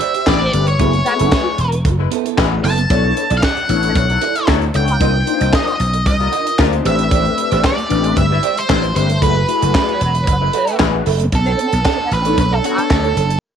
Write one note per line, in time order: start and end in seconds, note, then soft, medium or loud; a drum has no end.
0.00 0.14 G4 medium
0.00 0.13 C5 medium
0.00 0.14 D5 medium
0.00 0.29 E5 loud
0.00 closed hi-hat medium
0.14 0.25 G4 soft
0.14 0.26 C5 medium
0.14 0.26 E5 medium
0.14 closed hi-hat medium
0.26 0.48 A1 loud
0.26 0.44 G3 loud
0.26 0.38 A3 medium
0.26 0.44 B3 loud
0.26 0.39 C4 medium
0.26 0.39 D4 medium
0.26 0.44 E4 loud
0.26 0.39 G4 medium
0.26 0.44 B4 loud
0.26 0.39 B4 medium
0.26 0.68 D5 medium
0.26 kick loud
0.26 snare loud
0.26 clap medium
0.40 muted clean electric guitar stroke medium
0.52 0.75 G1 loud
0.52 0.65 A3 medium
0.52 0.65 C4 medium
0.52 0.65 D4 medium
0.52 0.65 G4 medium
0.52 0.65 B4 loud
0.52 closed hi-hat medium
0.67 1.69 C#5 medium
0.67 muted clean electric guitar stroke soft
0.67 closed hi-hat medium
0.79 1.01 F#1 loud
0.79 0.91 A3 medium
0.79 0.96 B3 medium
0.79 0.91 E4 medium
0.79 0.93 E4 loud
0.79 0.91 F#4 medium
0.79 0.92 G#4 medium
0.79 0.92 A4 medium
0.79 0.92 B4 medium
0.79 kick loud
0.79 closed hi-hat medium
0.93 muted clean electric guitar stroke soft
0.93 closed hi-hat soft
1.05 1.50 A3 medium
1.05 1.51 E4 medium
1.05 1.51 F#4 medium
1.05 1.51 G#4 medium
1.05 1.51 B4 medium
1.05 muted clean electric guitar stroke soft
1.05 closed hi-hat medium
1.19 1.30 F#1 loud
1.19 1.31 B3 medium
1.19 1.31 E4 medium
1.19 1.32 A4 medium
1.19 closed hi-hat medium
1.32 muted clean electric guitar stroke soft
1.32 kick loud
1.32 snare loud
1.32 clap loud
1.46 muted clean electric guitar stroke medium
1.58 1.80 E1 loud
1.58 closed hi-hat medium
1.72 muted clean electric guitar stroke soft
1.72 closed hi-hat soft
1.85 2.06 F#1 medium
1.85 muted clean electric guitar stroke soft
1.85 kick loud
1.85 closed hi-hat loud
1.99 2.10 G#3 medium
1.99 2.10 B3 medium
1.99 2.09 E4 medium
1.99 2.10 B4 medium
1.99 muted clean electric guitar stroke soft
2.11 2.25 B3 medium
2.11 2.24 E4 loud
2.11 2.24 A4 loud
2.11 closed hi-hat medium
2.25 2.36 B3 medium
2.25 2.37 E4 medium
2.25 2.37 A4 medium
2.25 closed hi-hat medium
2.37 2.59 A1 loud
2.37 2.54 G#3 loud
2.37 2.60 A3 medium
2.37 2.54 B3 loud
2.37 2.60 E4 medium
2.37 2.54 E4 loud
2.37 2.60 F#4 medium
2.37 2.60 G#4 medium
2.37 2.54 B4 loud
2.37 2.60 B4 medium
2.37 kick loud
2.37 snare loud
2.37 clap medium
2.51 muted clean electric guitar stroke medium
2.64 2.85 F#1 loud
2.64 2.81 B3 medium
2.64 2.77 E4 medium
2.64 2.76 A4 loud
2.64 3.39 A5 loud
2.64 open hi-hat medium
2.78 muted clean electric guitar stroke soft
2.78 closed hi-hat medium
2.90 3.11 B1 loud
2.90 3.24 B3 medium
2.90 3.24 D4 medium
2.90 3.07 E4 medium
2.90 3.24 E4 medium
2.90 3.24 A4 medium
2.90 3.04 A4 medium
2.90 3.24 C#5 medium
2.90 3.03 D5 loud
2.90 kick loud
2.90 closed hi-hat medium
3.04 muted clean electric guitar stroke soft
3.16 muted clean electric guitar stroke soft
3.16 closed hi-hat medium
3.30 3.41 B1 loud
3.30 3.41 E4 medium
3.30 3.42 A4 medium
3.30 3.42 D5 medium
3.30 closed hi-hat medium
3.37 3.44 F5 medium
3.42 3.96 F#5 loud
3.42 muted clean electric guitar stroke soft
3.42 kick loud
3.42 snare loud
3.42 clap loud
3.56 muted clean electric guitar stroke medium
3.56 closed hi-hat soft
3.69 3.90 A1 loud
3.69 4.03 B3 medium
3.69 4.03 D4 medium
3.69 4.03 E4 medium
3.69 4.03 A4 medium
3.69 4.03 C#5 loud
3.69 closed hi-hat medium
3.83 muted clean electric guitar stroke soft
3.83 closed hi-hat medium
3.95 4.17 B1 loud
3.95 4.45 F#5 medium
3.95 muted clean electric guitar stroke soft
3.95 kick loud
3.95 closed hi-hat loud
4.09 4.20 F#3 medium
4.09 4.20 A3 medium
4.09 4.20 E4 medium
4.09 4.20 A4 medium
4.09 muted clean electric guitar stroke soft
4.09 closed hi-hat soft
4.21 4.36 E4 medium
4.21 4.35 A4 medium
4.21 4.35 D5 loud
4.21 closed hi-hat medium
4.36 4.47 E4 medium
4.36 4.47 A4 medium
4.36 4.48 E5 medium
4.36 closed hi-hat medium
4.48 4.69 D2 loud
4.48 4.65 F#3 loud
4.48 4.65 A3 medium
4.48 4.60 B3 medium
4.48 4.60 D4 medium
4.48 4.60 E4 medium
4.48 4.65 E4 loud
4.48 4.60 A4 medium
4.48 4.65 A4 loud
4.48 4.60 C#5 medium
4.48 muted clean electric guitar stroke soft
4.48 kick loud
4.48 snare loud
4.48 clap medium
4.62 muted clean electric guitar stroke medium
4.62 closed hi-hat soft
4.74 4.96 C#2 loud
4.74 4.86 B3 medium
4.74 4.86 D4 medium
4.74 4.86 E4 medium
4.74 4.86 A4 medium
4.74 4.86 C#5 loud
4.74 5.57 G5 loud
4.74 closed hi-hat medium
4.88 muted clean electric guitar stroke soft
4.88 closed hi-hat medium
5.00 5.22 C2 loud
5.00 5.12 A#3 medium
5.00 5.12 D4 medium
5.00 5.12 D#4 medium
5.00 5.12 F4 medium
5.00 5.18 F4 medium
5.00 5.14 A#4 medium
5.00 5.13 C5 medium
5.00 5.13 D#5 loud
5.00 kick loud
5.00 closed hi-hat loud
5.14 muted clean electric guitar stroke soft
5.27 5.72 A#3 medium
5.27 5.72 D4 medium
5.27 5.72 D#4 medium
5.27 5.72 F4 medium
5.27 5.72 C5 medium
5.27 muted clean electric guitar stroke soft
5.27 closed hi-hat medium
5.40 5.51 C2 loud
5.40 5.52 F4 soft
5.40 5.52 A#4 medium
5.40 5.53 D#5 medium
5.40 closed hi-hat medium
5.53 6.06 D#5 medium
5.53 muted clean electric guitar stroke soft
5.53 kick loud
5.53 snare loud
5.53 clap medium
5.67 muted clean electric guitar stroke soft
5.67 closed hi-hat soft
5.80 6.01 B1 medium
5.80 closed hi-hat medium
5.93 muted clean electric guitar stroke medium
5.93 closed hi-hat medium
6.05 6.27 C2 medium
6.05 6.56 D#5 medium
6.05 muted clean electric guitar stroke soft
6.05 kick loud
6.05 closed hi-hat medium
6.20 6.31 G3 medium
6.20 6.31 A#3 medium
6.20 6.31 F4 medium
6.20 6.31 A#4 loud
6.20 muted clean electric guitar stroke medium
6.20 closed hi-hat soft
6.32 6.46 F4 loud
6.32 6.45 A#4 medium
6.32 6.44 D#5 loud
6.32 closed hi-hat medium
6.46 6.57 F4 medium
6.46 6.58 A#4 medium
6.46 6.58 D#5 medium
6.46 closed hi-hat medium
6.58 6.80 D2 loud
6.58 6.76 G3 loud
6.58 6.81 A#3 medium
6.58 6.76 A#3 loud
6.58 6.81 D4 medium
6.58 6.81 D#4 medium
6.58 6.81 F4 medium
6.58 6.76 F4 loud
6.58 6.76 A#4 loud
6.58 6.81 C5 medium
6.58 muted clean electric guitar stroke soft
6.58 kick loud
6.58 snare loud
6.58 clap medium
6.72 muted clean electric guitar stroke soft
6.72 closed hi-hat soft
6.85 7.27 A1 loud
6.85 7.69 A3 medium
6.85 7.70 C4 medium
6.85 7.70 D4 medium
6.85 7.02 G4 medium
6.85 7.70 G4 medium
6.85 7.70 B4 medium
6.85 6.99 C5 medium
6.85 6.98 D5 medium
6.85 7.65 E5 loud
6.85 closed hi-hat medium
6.99 muted clean electric guitar stroke soft
6.99 closed hi-hat medium
7.11 7.28 G4 medium
7.11 7.25 C5 medium
7.11 7.24 D5 medium
7.11 kick loud
7.11 closed hi-hat loud
7.25 muted clean electric guitar stroke soft
7.25 closed hi-hat soft
7.37 muted clean electric guitar stroke soft
7.37 closed hi-hat medium
7.51 7.62 A1 medium
7.51 7.62 G4 medium
7.51 7.63 C5 medium
7.51 7.63 D5 medium
7.51 closed hi-hat medium
7.63 8.17 D5 loud
7.63 muted clean electric guitar stroke soft
7.63 kick loud
7.63 snare loud
7.63 clap medium
7.77 muted clean electric guitar stroke soft
7.77 closed hi-hat soft
7.89 8.12 A1 medium
7.89 8.24 A3 medium
7.89 8.24 C4 medium
7.89 8.24 D4 medium
7.89 8.24 G4 medium
7.89 8.24 B4 medium
7.89 closed hi-hat medium
8.04 muted clean electric guitar stroke soft
8.04 closed hi-hat medium
8.16 8.38 G1 medium
8.16 8.59 E5 loud
8.16 muted clean electric guitar stroke soft
8.16 kick loud
8.16 closed hi-hat medium
8.30 8.41 G3 medium
8.30 8.41 B3 medium
8.30 8.42 E4 medium
8.30 8.41 B4 medium
8.30 muted clean electric guitar stroke soft
8.43 8.57 G4 medium
8.43 8.56 C5 medium
8.43 8.56 D5 medium
8.43 closed hi-hat medium
8.57 8.68 G4 medium
8.57 8.95 C5 loud
8.57 8.69 E5 medium
8.57 closed hi-hat medium
8.68 8.91 A1 loud
8.68 8.86 G3 loud
8.68 8.81 A3 medium
8.68 8.81 C4 medium
8.68 8.86 C4 loud
8.68 8.81 D4 medium
8.68 8.86 E4 loud
8.68 8.81 G4 medium
8.68 8.81 B4 medium
8.68 8.86 C5 loud
8.68 muted clean electric guitar stroke soft
8.68 kick loud
8.68 snare loud
8.68 clap medium
8.83 muted clean electric guitar stroke soft
8.83 closed hi-hat soft
8.95 9.17 G1 loud
8.95 9.07 A3 medium
8.95 9.07 C4 medium
8.95 9.07 D4 medium
8.95 9.07 G4 medium
8.95 9.07 B4 medium
8.95 9.23 C5 medium
8.95 closed hi-hat medium
9.09 muted clean electric guitar stroke soft
9.09 closed hi-hat medium
9.21 9.43 F#1 loud
9.21 9.33 A3 medium
9.21 9.33 E4 medium
9.21 9.34 F#4 medium
9.21 9.34 G#4 medium
9.21 9.39 A4 medium
9.21 9.34 B4 medium
9.21 9.35 B4 medium
9.21 10.77 B4 medium
9.21 9.34 E5 medium
9.21 kick loud
9.21 closed hi-hat medium
9.35 muted clean electric guitar stroke soft
9.48 9.93 A3 medium
9.48 9.93 E4 medium
9.48 9.93 F#4 medium
9.48 9.93 G#4 medium
9.48 9.93 B4 medium
9.48 muted clean electric guitar stroke soft
9.48 closed hi-hat medium
9.62 9.72 F#1 loud
9.62 9.73 A4 medium
9.62 9.73 B4 medium
9.62 9.74 E5 medium
9.62 closed hi-hat medium
9.74 muted clean electric guitar stroke soft
9.74 kick loud
9.74 snare loud
9.74 clap loud
9.88 muted clean electric guitar stroke medium
9.88 closed hi-hat soft
10.01 10.22 E1 loud
10.01 closed hi-hat medium
10.15 muted clean electric guitar stroke soft
10.15 closed hi-hat medium
10.27 10.48 F#1 medium
10.27 muted clean electric guitar stroke soft
10.27 kick loud
10.27 closed hi-hat loud
10.41 10.52 G#3 medium
10.41 10.52 B3 medium
10.41 10.52 E4 medium
10.41 10.52 B4 loud
10.41 muted clean electric guitar stroke medium
10.53 10.68 A4 medium
10.53 10.67 B4 medium
10.53 10.66 E5 loud
10.53 closed hi-hat medium
10.67 10.79 A4 soft
10.67 10.80 B4 medium
10.67 10.79 E5 medium
10.67 closed hi-hat medium
10.79 11.01 A1 medium
10.79 10.96 G#3 loud
10.79 11.02 A3 medium
10.79 10.96 B3 loud
10.79 10.96 E4 loud
10.79 11.02 E4 medium
10.79 11.02 F#4 medium
10.79 11.02 G#4 medium
10.79 10.96 B4 loud
10.79 11.02 B4 loud
10.79 kick loud
10.79 snare loud
10.79 clap medium
10.94 muted clean electric guitar stroke medium
11.06 11.28 F#1 loud
11.06 11.23 A4 medium
11.06 11.20 B4 medium
11.06 11.19 E5 loud
11.06 open hi-hat medium
11.20 muted clean electric guitar stroke soft
11.20 closed hi-hat medium
11.32 11.54 B1 loud
11.32 12.15 A4 medium
11.32 muted clean electric guitar stroke soft
11.32 kick loud
11.32 closed hi-hat medium
11.46 11.58 D4 medium
11.46 11.58 A4 medium
11.46 11.59 C#5 medium
11.46 closed hi-hat soft
11.59 11.72 D4 medium
11.59 11.72 A4 medium
11.59 11.71 C#5 medium
11.59 closed hi-hat medium
11.73 11.83 B1 medium
11.73 muted clean electric guitar stroke soft
11.73 closed hi-hat medium
11.85 12.02 D4 medium
11.85 11.99 A4 medium
11.85 11.98 C#5 medium
11.85 kick loud
11.85 snare loud
11.85 clap medium
11.99 muted clean electric guitar stroke soft
12.11 12.33 A1 medium
12.11 12.38 B4 loud
12.11 muted clean electric guitar stroke soft
12.11 closed hi-hat medium
12.25 12.41 B3 medium
12.25 12.41 D4 medium
12.25 12.37 D4 medium
12.25 12.42 A4 medium
12.25 12.37 A4 medium
12.25 12.37 C#5 medium
12.25 12.42 C#5 medium
12.25 closed hi-hat medium
12.38 12.59 B1 medium
12.38 12.53 B4 loud
12.38 muted clean electric guitar stroke soft
12.38 kick loud
12.38 closed hi-hat loud
12.51 12.62 D4 medium
12.51 12.63 A4 medium
12.51 12.65 A4 medium
12.51 12.64 C#5 medium
12.63 13.09 B3 medium
12.63 13.09 D4 medium
12.63 12.77 D4 medium
12.63 12.79 F#4 medium
12.63 13.09 A4 medium
12.63 12.77 A4 medium
12.63 13.09 C#5 medium
12.63 12.77 C#5 medium
12.63 closed hi-hat medium
12.78 13.39 A4 medium
12.78 muted clean electric guitar stroke soft
12.78 closed hi-hat medium
12.90 13.12 D2 loud
12.90 muted clean electric guitar stroke soft
12.90 kick loud
12.90 snare loud
12.90 clap medium
13.04 13.15 D4 soft
13.04 13.16 A4 medium
13.04 13.16 C#5 medium
13.04 closed hi-hat soft
13.16 13.38 F#1 medium
13.16 13.33 D4 medium
13.16 13.30 A4 medium
13.16 13.29 C#5 loud
13.16 closed hi-hat medium
13.30 muted clean electric guitar stroke soft
13.30 closed hi-hat medium